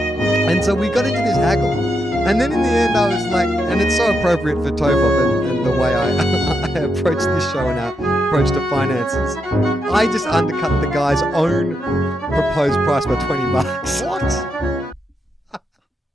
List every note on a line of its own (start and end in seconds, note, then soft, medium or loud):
0.00 0.16 D#2 medium
0.00 0.15 D#3 soft
0.00 0.16 F#3 soft
0.00 0.17 A#3 soft
0.00 0.17 F#4 soft
0.17 0.55 G#1 medium
0.17 0.55 G#2 medium
0.17 0.54 D#3 medium
0.17 0.55 G#3 medium
0.17 0.55 B3 medium
0.17 0.53 D#5 loud
0.21 0.56 G#4 medium
0.56 0.93 D#1 soft
0.56 0.93 D#2 medium
0.56 0.93 D#2 soft
0.56 0.92 D#3 soft
0.56 0.93 G#3 soft
0.56 0.94 B3 soft
0.56 0.94 G#4 soft
0.76 0.97 C#5 medium
0.93 1.32 G#1 soft
0.93 1.32 G#1 medium
0.93 1.32 G#2 medium
0.93 1.31 D#3 soft
0.93 1.31 G#3 soft
0.93 1.32 B3 soft
0.93 1.16 D#5 loud
0.98 1.33 G#4 soft
1.14 1.73 F5 loud
1.31 1.70 C#2 medium
1.31 1.71 C#2 medium
1.31 1.71 C#3 medium
1.31 1.69 F3 medium
1.31 1.70 G#3 medium
1.31 1.71 C#4 medium
1.31 1.71 G#4 medium
1.70 2.10 G#1 soft
1.70 2.10 G#1 medium
1.70 2.10 G#2 soft
1.70 2.08 F3 soft
1.70 2.09 G#3 soft
1.70 2.10 C#4 soft
1.70 2.13 F#5 loud
1.75 2.11 G#4 soft
2.09 2.49 C#2 soft
2.09 2.50 C#2 medium
2.09 2.49 C#3 soft
2.09 2.48 F3 soft
2.09 2.49 G#3 soft
2.09 2.50 C#4 soft
2.09 2.42 F5 medium
2.14 2.50 G#4 soft
2.49 2.89 D#2 medium
2.49 2.50 D#3 medium
2.49 2.88 D#3 medium
2.49 2.88 F#3 soft
2.49 2.89 A#3 soft
2.49 2.90 F4 medium
2.49 3.12 G#5 loud
2.53 2.90 D#2 medium
2.89 3.28 A#1 soft
2.89 3.28 A#1 medium
2.89 3.28 A#2 soft
2.89 3.27 D#3 soft
2.89 3.28 F#3 soft
2.89 3.28 A#3 soft
2.89 3.29 F4 soft
3.10 3.33 F#5 loud
3.28 3.67 D#2 soft
3.28 3.68 D#2 medium
3.28 3.65 D#3 soft
3.28 3.67 F#3 soft
3.28 3.68 A#3 soft
3.28 3.60 F5 medium
3.33 3.68 F4 soft
3.58 3.72 C#5 medium
3.67 4.06 D#2 medium
3.67 3.68 D#3 medium
3.67 4.06 D#3 medium
3.67 4.06 G#3 medium
3.67 4.06 B3 medium
3.67 4.28 D#5 loud
3.71 4.07 G#4 medium
4.07 4.44 D#2 medium
4.07 4.45 D#2 soft
4.07 4.43 D#3 soft
4.07 4.45 G#3 soft
4.07 4.45 B3 soft
4.07 4.46 G#4 soft
4.46 4.83 D#2 soft
4.46 4.84 D#2 medium
4.46 4.83 D#3 medium
4.46 4.83 G#3 soft
4.46 4.84 B3 soft
4.46 4.84 G#4 medium
4.84 5.22 C#2 medium
4.84 5.22 C#3 medium
4.84 5.20 F3 medium
4.84 5.21 G#3 medium
4.84 5.22 C#4 medium
4.84 5.23 G#4 medium
4.84 5.40 C#5 loud
5.22 5.60 G#1 soft
5.22 5.61 G#1 medium
5.22 5.60 G#2 soft
5.22 5.59 F3 soft
5.22 5.60 G#3 soft
5.22 5.61 C#4 soft
5.22 5.61 G#4 soft
5.45 5.66 B4 medium
5.60 5.99 C#2 soft
5.60 6.00 C#2 medium
5.60 5.99 C#3 soft
5.60 5.98 F3 soft
5.60 5.99 G#3 soft
5.60 5.99 C#4 soft
5.65 6.00 G#4 soft
5.65 6.04 C#5 loud
6.01 6.39 F#1 medium
6.01 6.38 F#2 medium
6.01 6.36 F#3 medium
6.01 6.38 A#3 soft
6.01 6.38 C#4 medium
6.01 6.39 G#4 medium
6.01 6.81 F#5 loud
6.38 6.78 C#2 soft
6.38 6.78 C#2 medium
6.38 6.78 C#3 soft
6.38 6.77 F#3 soft
6.38 6.78 A#3 soft
6.38 6.78 C#4 soft
6.43 6.79 G#4 soft
6.78 7.18 F#1 medium
6.78 7.17 F#2 soft
6.78 7.17 F#3 soft
6.78 7.17 A#3 soft
6.78 7.18 C#4 soft
6.78 7.18 G#4 soft
7.04 7.12 B3 medium
7.04 7.11 B4 medium
7.13 7.48 C#5 medium
7.17 7.37 F#1 medium
7.17 7.36 F#2 medium
7.17 7.36 E3 medium
7.17 7.36 F#3 medium
7.17 7.36 A3 medium
7.17 7.54 C#4 medium
7.17 7.36 C#4 medium
7.17 7.36 F#4 medium
7.51 7.59 D5 medium
7.56 7.75 C#2 soft
7.56 7.75 C#3 soft
7.56 7.75 E3 soft
7.56 7.75 A3 soft
7.56 7.75 C#4 soft
7.56 7.62 D4 medium
7.56 7.75 F#4 soft
7.60 7.76 C#2 soft
7.60 7.79 E5 medium
7.65 7.80 E4 medium
7.82 7.92 F#4 medium
7.82 7.90 F#5 medium
7.98 8.14 F#1 medium
7.98 8.14 F#2 medium
7.98 8.14 E3 soft
7.98 8.14 F#3 medium
7.98 8.14 A3 soft
7.98 8.14 C#4 soft
7.98 8.14 F#4 medium
7.98 8.35 G#5 medium
8.03 8.36 G#4 loud
8.35 8.52 C#2 medium
8.35 8.53 C#2 medium
8.35 8.52 C#3 medium
8.35 8.52 F#3 medium
8.35 8.52 G#3 medium
8.35 8.52 C#4 medium
8.35 8.52 G#4 medium
8.35 8.91 F#5 medium
8.41 8.92 F#4 loud
8.73 8.90 G#1 soft
8.73 8.90 G#2 soft
8.73 8.90 F#3 soft
8.73 8.90 G#3 soft
8.73 8.91 C#4 soft
8.73 8.90 G#4 soft
8.95 9.32 C#4 medium
8.95 9.30 C#5 medium
9.12 9.29 C#2 medium
9.12 9.29 C#3 medium
9.12 9.29 F#3 soft
9.12 9.29 G#3 soft
9.12 9.29 C#4 soft
9.12 9.29 G#4 medium
9.34 9.39 E4 medium
9.34 9.38 E5 medium
9.43 9.53 F#4 medium
9.43 9.52 F#5 medium
9.51 9.68 G#1 medium
9.51 9.68 G#2 medium
9.51 9.68 F#3 medium
9.51 9.68 B3 medium
9.51 9.68 D#4 medium
9.51 9.68 G#4 medium
9.62 9.72 F#4 loud
9.62 9.71 F#5 medium
9.81 9.87 G#4 loud
9.81 9.86 G#5 medium
9.89 10.06 D#1 medium
9.89 10.06 D#2 medium
9.89 10.07 D#2 medium
9.89 10.06 F#3 soft
9.89 10.06 B3 soft
9.89 10.07 D#4 soft
9.89 10.22 F#4 loud
9.89 10.07 G#4 soft
9.89 10.18 F#5 medium
10.22 10.32 D#4 medium
10.22 10.30 D#5 medium
10.30 10.46 G#1 medium
10.30 10.46 G#2 medium
10.30 10.46 F#3 soft
10.30 10.46 B3 soft
10.30 10.46 D#4 soft
10.30 10.47 G#4 medium
10.30 10.41 G#4 medium
10.30 10.41 G#5 medium
10.52 10.87 F#4 medium
10.52 10.87 F#5 medium
10.68 10.85 C#2 medium
10.68 10.85 C#3 medium
10.68 10.85 F#3 medium
10.68 10.85 A3 medium
10.68 10.86 C#4 medium
10.68 10.86 A4 medium
10.90 10.99 F4 medium
10.90 10.99 F5 medium
11.07 11.24 C#2 soft
11.07 11.24 C#2 medium
11.07 11.24 C#3 soft
11.07 11.24 F3 soft
11.07 11.24 G#3 soft
11.07 11.24 C#4 soft
11.07 11.24 G#4 soft
11.07 11.28 D5 medium
11.11 11.28 D4 medium
11.30 11.48 C#4 medium
11.30 11.47 C#5 medium
11.46 11.64 G#1 medium
11.46 11.64 G#2 medium
11.46 11.64 F3 soft
11.46 11.64 G#3 soft
11.46 11.64 C#4 soft
11.46 11.64 G#4 soft
11.46 11.57 C#5 medium
11.51 11.59 C#4 medium
11.69 11.80 B3 medium
11.69 11.78 B4 medium
11.79 12.17 C#4 medium
11.79 12.15 C#5 medium
11.86 12.04 F#1 medium
11.86 12.04 F#2 medium
11.86 12.04 F#3 medium
11.86 12.03 A3 medium
11.86 12.04 C#4 medium
11.86 12.04 G#4 medium
12.19 12.25 D4 medium
12.19 12.23 D5 medium
12.27 12.43 C#2 soft
12.27 12.44 C#2 soft
12.27 12.44 C#3 soft
12.27 12.44 F#3 soft
12.27 12.44 A3 soft
12.27 12.44 C#4 soft
12.27 12.44 G#4 soft
12.27 12.65 E5 medium
12.31 12.66 E4 medium
12.66 12.83 F#1 medium
12.66 12.83 F#2 medium
12.66 12.83 F#3 medium
12.66 12.83 A3 soft
12.66 12.83 C#4 soft
12.66 12.83 G#4 medium
12.66 13.03 G#4 medium
12.66 13.03 G#5 medium
13.04 13.21 B1 medium
13.04 13.21 B2 medium
13.04 13.21 D3 medium
13.04 13.21 F#3 medium
13.04 13.21 B3 medium
13.04 13.21 F#4 medium
13.04 13.60 F#4 loud
13.04 13.60 F#5 medium
13.44 13.60 F#1 medium
13.44 13.60 F#2 soft
13.44 13.60 D3 soft
13.44 13.60 F#3 soft
13.44 13.60 B3 soft
13.44 13.60 F#4 soft
13.64 13.81 C#4 medium
13.64 13.82 C#5 medium
13.82 13.98 B1 medium
13.82 13.99 B1 medium
13.82 13.98 B2 medium
13.82 13.98 D3 soft
13.82 13.99 F#3 soft
13.82 13.98 B3 soft
13.82 14.03 C#4 medium
13.82 13.99 F#4 medium
13.82 14.01 C#5 medium
14.03 14.11 B3 medium
14.03 14.11 B4 medium
14.12 14.48 C#4 medium
14.12 14.47 C#5 medium
14.21 14.37 C#2 medium
14.21 14.38 C#2 medium
14.21 14.38 C#3 medium
14.21 14.37 G#3 medium
14.21 14.37 B3 medium
14.21 14.38 F#4 medium
14.50 14.60 D4 medium
14.50 14.59 D5 medium
14.60 14.76 C#2 medium
14.60 14.76 C#3 soft
14.60 14.76 G#3 soft
14.60 14.76 B3 soft
14.60 14.79 C#4 medium
14.60 14.76 F4 soft
14.60 14.78 C#5 medium
14.79 14.90 B3 medium
14.79 14.88 B4 medium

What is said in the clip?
and so we got into this haggle. And then in the end, I was like, and it's so appropriate for Tofop and, and the way I, I approached this show and our approach to finances. I just undercut the guy's own proposed price by 20 bucks. What?